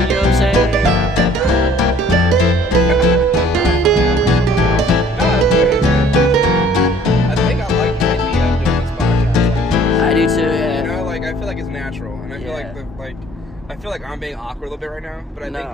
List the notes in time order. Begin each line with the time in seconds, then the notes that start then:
0.10 C5
0.21 B1 C3 G3 B3 E4 G4
0.53 A1 C3 G3 B3 E4 G4 B4
0.73 D5
0.83 G1 D3 F3 A#3 D4 G4 E5
1.16 D3 F3 A#3 D4 G4 D5
1.35 C5
1.45 C2 C3 G3
1.49 A#3 E4 G4
1.78 C3 G3 A#3 E4 G4
1.99 G4
2.09 F2 F3 C4 E4 A4 D5
2.31 C5
2.39 F3 C4 E4 A4
2.71 C2 F3 C4 E4 A4 B4
3.02 F3 C4 E4 A4
3.33 E2 E3 B3 D4 E4 G#4
3.55 F4
3.64 D2 E3 B3 D4 G#4
3.85 G#4
3.96 C2 E3 B3 D4 G#4
4.17 G#4
4.25 B1 E3 B3 D4 G#4
4.47 G4
4.57 A1 E3 G3 C4 E4 A4
4.79 D5
4.87 A1 E3 G3 C4 E4 A4
5.19 B1 E3 G3 C4 E4 A4 C5
5.41 B4
5.50 C2 E3 G3 C4 E4 A4
5.72 A4
5.82 C#2 C#3 E3 B3 C#4 G4 C#5
6.13 C#3 E3 B3 C#4 G4 B4
6.34 A#4
6.43 F#2 C#3 E3 A#3 C#4 F#4
6.75 C#3 E3 A#3 C#4 F#4
7.05 B1 B2 F3 A3 D4 A4
7.36 B2 F3 A3 D4 A4
7.69 A1 E3 G3 C4 E4 A4
8.00 E3 G3 C4 E4 A4
8.19 C4 E4 A4
8.33 E1 E3 B3 D4 G#4
8.65 E3 B3 D4 G#4
9.00 A#1 D3 F3 A#3 D4 G#4
9.34 D3 F3 A#3 D4 G#4
9.55 A#3 D4 G#4
9.70 A1 A2 E3 G3 C4 E4 A4